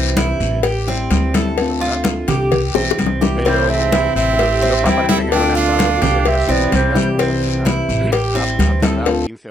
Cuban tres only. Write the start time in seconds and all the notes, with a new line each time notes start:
Already playing: C4
0.17 E4
0.64 G4
0.88 C4
1.34 A4
1.81 F4
2.28 G4
2.75 C4
3.21 G4
3.45 C4
3.92 E4
4.39 G4
4.62 C4
5.09 A4
5.55 F4
6.02 G4
6.49 C4
6.95 G4
7.19 C4
7.65 E4
8.12 G4
8.35 C4
8.82 A4